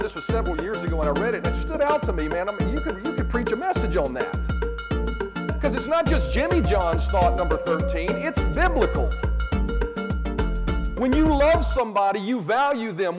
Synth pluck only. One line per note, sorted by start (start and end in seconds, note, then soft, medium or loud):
0.29 0.46 F3 medium
0.29 0.46 C4 medium
0.29 0.46 E4 medium
0.29 0.46 A4 loud
0.73 0.88 F3 medium
0.73 0.88 C4 medium
0.73 0.88 E4 medium
0.73 0.88 A4 medium
1.02 1.14 F3 medium
1.02 1.16 C4 medium
1.02 1.16 E4 medium
1.02 1.15 A4 medium
1.15 1.42 F3 medium
1.15 1.42 A#3 medium
1.15 1.43 D4 medium
1.15 1.43 A4 loud
1.44 1.98 F3 medium
1.44 1.98 A#3 medium
1.44 1.98 D4 medium
1.44 1.98 A4 loud
2.60 2.76 F3 medium
2.60 2.76 A#3 medium
2.60 2.77 D4 medium
2.60 2.77 A4 loud
3.05 3.18 F3 medium
3.05 3.19 A#3 medium
3.05 3.19 D4 medium
3.05 3.19 A4 medium
3.33 3.47 F3 medium
3.33 3.47 A#3 medium
3.33 3.47 D4 medium
3.33 3.48 A4 medium
3.75 4.29 F3 medium
3.75 4.29 A#3 medium
3.75 4.29 D4 medium
3.75 4.29 A4 loud
4.91 5.07 F3 medium
4.91 5.07 A#3 medium
4.91 5.07 D4 medium
4.91 5.08 A4 loud
5.35 5.49 F3 medium
5.35 5.49 A#3 medium
5.35 5.49 D4 medium
5.35 5.50 A4 medium
5.64 5.78 F3 medium
5.64 5.78 A#3 medium
5.64 5.78 D4 medium
5.64 5.78 A4 medium
6.06 6.60 F3 medium
6.06 6.60 C4 medium
6.06 6.60 C#4 medium
6.06 6.60 A#4 loud
7.21 7.38 F3 medium
7.21 7.38 C4 medium
7.21 7.38 C#4 medium
7.21 7.38 A#4 loud
7.66 7.80 F3 medium
7.66 7.80 C4 medium
7.66 7.80 C#4 medium
7.66 7.80 A#4 medium
8.08 8.24 F3 medium
8.08 8.25 C4 medium
8.08 8.25 C#4 medium
8.08 8.25 A#4 medium
8.37 8.90 G3 medium
8.37 8.91 A#3 medium
8.37 8.91 D4 medium
8.37 8.91 A4 loud
9.52 9.69 G3 medium
9.52 9.69 A#3 medium
9.52 9.69 D4 medium
9.52 9.69 A4 loud
9.96 10.11 G3 medium
9.96 10.11 A#3 medium
9.96 10.11 D4 medium
9.96 10.11 A4 medium
10.25 10.39 G3 medium
10.25 10.39 A#3 medium
10.25 10.37 D4 medium
10.25 10.38 A4 medium
10.38 10.65 F3 loud
10.38 10.65 A3 medium
10.38 10.66 D4 medium
10.38 10.66 A4 loud
10.67 11.21 F3 medium
10.67 11.21 A3 medium
10.67 11.21 D4 medium
10.67 11.21 A4 loud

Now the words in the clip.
This was several years ago when I read it, and it stood out to me, man. I mean, you, could, you could preach a message on that. Because it's not just Jimmy John's thought, number 13, it's biblical. When you love somebody, you value them.